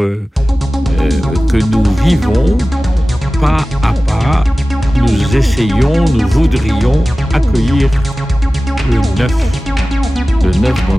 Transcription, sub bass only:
0.49 C#2
1.11 C#2
1.23 B1
1.48 E2
1.73 G#1
2.10 C#2
2.47 C#2
3.09 C#2
3.22 B1
3.46 E2
3.71 G#1
4.08 C#2
4.45 C#2
5.08 C#2
5.20 B1
5.45 E2
5.69 G#1
6.07 C#2
6.44 C#2
7.06 C#2
7.18 B1
7.43 E2
7.55 G#1
7.68 E2
7.80 B1
8.42 C#2
9.04 C#2
9.17 B1
9.41 E2
9.66 G#1
10.03 C#2
10.41 C#2

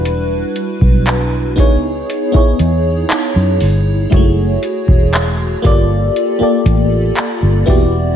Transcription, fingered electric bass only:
Already playing: E1
0.81 B1
1.58 C#2
2.34 muted fingered electric bass stroke
2.60 E2
3.36 F#2
3.61 G1
4.12 F#1
4.88 E1
5.65 G1
6.41 muted fingered electric bass stroke
6.66 A1
7.43 G1
7.68 E1

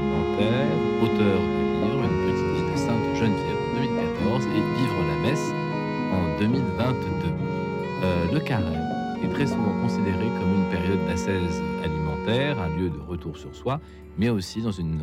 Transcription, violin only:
Already playing: G#4
2.06 A#4
4.21 B4
6.54 A#4
7.39 A#4
7.83 B4
8.28 C#5
8.74 F#5
9.23 A#4

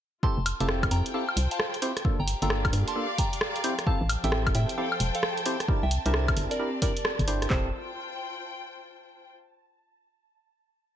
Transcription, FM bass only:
0.38 F1
0.61 F1
0.83 C2
0.91 F2
1.37 C2
2.19 G1
2.42 G1
2.65 F1
2.73 G2
4.01 A1
4.24 A1
4.47 G1
4.55 A2
5.00 E1
5.83 C2
6.06 C2
6.28 A#1
6.37 G1
7.19 G1
7.50 F1

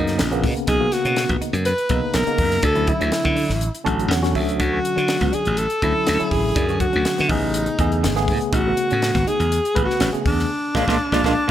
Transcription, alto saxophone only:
Already playing: D#4
0.67 G#4
0.93 F#4
1.66 B4
2.15 A#4
2.65 A4
2.89 E4
4.61 F#4
5.34 G#4
5.58 A4
6.31 G#4
6.81 F#4
7.29 D#4
8.55 F#4
9.28 G#4
9.85 F#4
10.27 D4

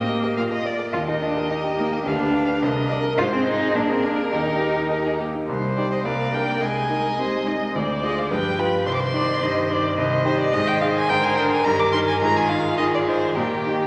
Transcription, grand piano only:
Already playing: A#2 A#4
0.09 D#5
0.23 A#4
0.38 A#2
0.51 A#4
0.66 D5
0.79 A#4
0.94 D#2
1.08 A#4
1.22 D#5
1.37 A#4
1.51 D#5
1.64 G4
1.78 D#4
1.92 G4
2.06 D2
2.20 B4
2.34 F5
2.47 B4
2.62 C2
2.76 A#4
2.89 D#5
3.03 A#4
3.18 G#2
3.32 G#4
3.46 C5
3.60 G#4
3.75 A#2
3.89 G#4
4.04 A#4
4.18 G#4
4.33 D#2
4.47 G4
4.61 A#4
4.76 G4
4.91 A#4
5.05 D#4
5.20 A#3
5.35 D#4
5.49 C2
5.78 D#4 G4
6.05 C2
6.34 D4 A#4
6.62 C2
6.89 D#4
7.18 C3
7.47 D#4
7.75 D2
8.03 F4 G#4
8.31 G2
8.59 F4 G4
8.86 C2
9.14 D#4
9.41 G2
9.70 D#4
9.98 C2
10.25 D#4 G4
10.53 G#2
10.82 D#4 G#4
11.10 G#2
11.38 D4 A#4
11.66 G2
11.94 D#4 A#4
12.22 G#2
12.51 D#4
12.79 D#3
13.08 D#4
13.37 A#2
13.66 D#4 G4

